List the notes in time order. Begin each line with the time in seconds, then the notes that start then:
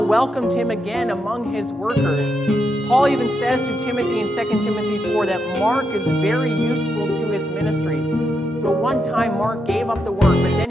Already playing: A#2 F3 C#4 F4
0.42 F3 C#5
0.94 F4 F5
1.45 C#4
1.90 C#5
1.96 C#3 C5
2.47 G#3 G#4
2.98 F4
3.50 C4 A#4
4.01 F4 G#4
4.52 G#3
5.04 F4 C5
5.55 C4 A#4
6.06 D#3
6.58 A#3
7.09 G4
7.61 D#3
8.12 A#3
8.65 G4 C#5
8.91 D#5
9.17 A#3 F5, high tom
9.43 mid tom
9.69 G4 G5, mid tom
9.96 floor tom
10.21 F1 F2 F3 G#4, kick, floor tom, crash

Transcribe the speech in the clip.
welcomed him again among his workers. Paul even says to Timothy in 2 Timothy 4 that Mark is very useful to his ministry. So at one time, Mark gave up the work, but then